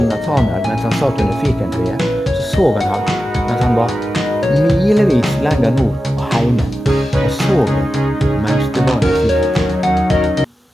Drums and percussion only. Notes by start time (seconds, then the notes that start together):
0.10 closed hi-hat
0.24 closed hi-hat
0.37 kick, closed hi-hat
0.64 closed hi-hat
0.78 closed hi-hat
0.91 snare, closed hi-hat
1.18 kick, closed hi-hat
1.32 closed hi-hat
1.45 kick, closed hi-hat
1.72 closed hi-hat
1.86 closed hi-hat
1.99 snare, closed hi-hat
2.26 kick, closed hi-hat
2.40 closed hi-hat
2.53 kick, closed hi-hat
2.80 closed hi-hat
2.94 closed hi-hat
3.08 snare, clap, closed hi-hat
3.34 kick, closed hi-hat
3.48 closed hi-hat
3.61 kick, closed hi-hat
3.88 closed hi-hat
4.02 closed hi-hat
4.16 snare, clap, closed hi-hat
4.43 closed hi-hat
4.56 closed hi-hat
4.70 kick, closed hi-hat
4.97 closed hi-hat
5.10 closed hi-hat
5.24 snare, clap, closed hi-hat
5.51 kick, closed hi-hat
5.64 closed hi-hat
5.77 kick, closed hi-hat
6.05 closed hi-hat
6.18 closed hi-hat
6.32 snare, clap, closed hi-hat
6.59 kick, open hi-hat
6.72 closed hi-hat
6.86 kick, closed hi-hat, crash
7.13 kick, closed hi-hat
7.40 snare, clap, closed hi-hat
7.67 closed hi-hat
7.94 closed hi-hat
8.21 kick, closed hi-hat
8.48 clap, closed hi-hat
8.75 clap, closed hi-hat
8.89 clap
9.02 kick, closed hi-hat, crash
9.15 closed hi-hat
9.29 closed hi-hat
9.43 closed hi-hat
9.56 kick, snare, clap, closed hi-hat
9.70 closed hi-hat
9.83 closed hi-hat
9.97 closed hi-hat
10.10 kick, closed hi-hat
10.24 closed hi-hat
10.37 closed hi-hat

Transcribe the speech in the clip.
Nathanael mens han satt under fikentreet, så så han han mens han var milevis lenger nord og hjemme. Jeg så det mens du var under fikentreet.